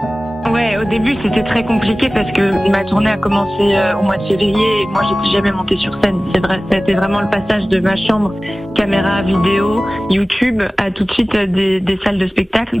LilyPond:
<<
  \new Staff \with { instrumentName = "Grand piano" } { \time 6/8 \key cis \minor \tempo 4. = 47 << { a''8 gis''8 gis''8 fis''8 gis''8 fis''8 | gis''4 a''8 gis''4 bis''8 | cis'''2 cis''16 e''16 gis''8 | \key a \lydian r4. e''8 cis'''8 b''8 | } \\ { <dis'' fis''>4. <b' dis''>4. | cis''4. <bis' dis''>4. | <e'' gis''>2 r4 | r2. | } >> }
  \new Staff \with { instrumentName = "Grand piano" } { \clef bass \time 6/8 \key cis \minor dis,8 dis8 fis8 dis,8 b,8 dis8 | fis,8 cis8 fis8 gis,8 dis8 bis8 | cis,8 gis,8 cis8 e4 gis,8 | \key a \lydian <a,, a,>16 e16 a16 cis'16 e'16 a16 <e, e>16 e16 a16 cis'16 e'16 a16 | }
>>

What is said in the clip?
Ouais, au début c'était très compliqué parce que ma tournée a commencé euh, au mois de février et moi j'étais jamais montée sur scène. C'est vraiment le passage de ma chambre, caméra, vidéo, YouTube, à tout de suite euh, des, salles de spectacle.